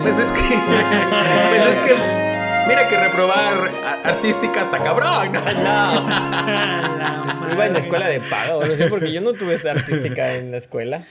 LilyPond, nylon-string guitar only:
\new Staff \with { instrumentName = "Nylon-string guitar" } { \time 4/4 \key des \major \tempo 4 = 84 <aes, ees ges c' aes'>8 <ges c' aes'>8 <aes, ees ges c' aes'>8 <ges aes'>8 <ges c' aes'>8 <ges c' aes'>8 <aes, ees ges c' ges' aes'>4 | <des aes des' f' bes'>8 <des' f' bes'>8 <des aes des' f' bes'>8 <des' f' bes'>8 <aes des' f' bes'>8 <des' f' bes'>8 <des aes des' f' bes'>4 | <des aes des' f' bes'>1 | }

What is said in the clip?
Pues es que. pues es que. Mira que reprobar a- artística hasta cabrón, ¿no? No, La iba en madre. la escuela de pago, no sé, porque yo no tuve esta artística en la escuela.